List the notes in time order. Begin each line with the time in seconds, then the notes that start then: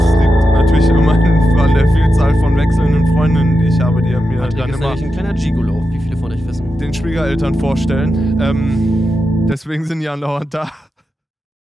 Already playing: A1 E2 A4 A5
6.05 A1 E2 A3 A4
7.46 C5
7.76 E4